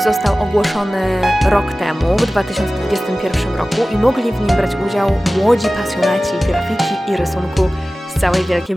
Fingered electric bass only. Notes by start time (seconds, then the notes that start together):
0.09 muted fingered electric bass stroke
0.26 D#2
1.03 G#1
1.42 C#2
2.01 B1
2.57 C#2
3.16 muted fingered electric bass stroke
3.34 A#1
3.72 muted fingered electric bass stroke
3.93 B1
4.32 B1
4.49 A#1
5.09 F2
5.65 D2
6.24 muted fingered electric bass stroke
6.42 F2
7.18 D#2
7.57 D#2
8.16 E2